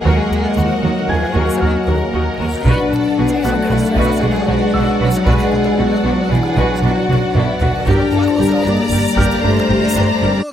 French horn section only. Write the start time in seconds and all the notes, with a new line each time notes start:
0.06 G#3
0.83 F#3
1.09 F3
1.35 F#3
2.66 D4
3.44 A3
4.22 G#3
5.00 F#3
5.27 G#3
6.06 F#3
6.31 E3
6.58 F#3
7.88 D4
8.66 A#3
9.44 A3
10.24 G3